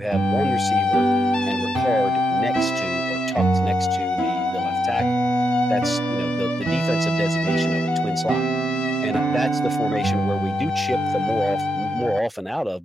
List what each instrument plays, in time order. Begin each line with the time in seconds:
Already playing: nylon-string guitar G3
0.11 nylon-string guitar G2, violin G5
0.93 nylon-string guitar B3 G4
1.33 violin A5
1.74 nylon-string guitar C3, violin G5
2.54 nylon-string guitar C4 E4, violin E5
3.35 nylon-string guitar F#2, violin F#5
4.18 nylon-string guitar C4 E4
4.58 violin G5
4.99 nylon-string guitar B2, violin F#5
5.81 nylon-string guitar B3 D4, violin D5
6.66 nylon-string guitar E3, violin E5
7.47 nylon-string guitar B3 G4
7.88 violin F#5
8.28 nylon-string guitar C3 C4 G4, violin E5
9.13 nylon-string guitar D3 C4 D4, violin F#5
10.01 nylon-string guitar G2, violin G5
10.92 nylon-string guitar D3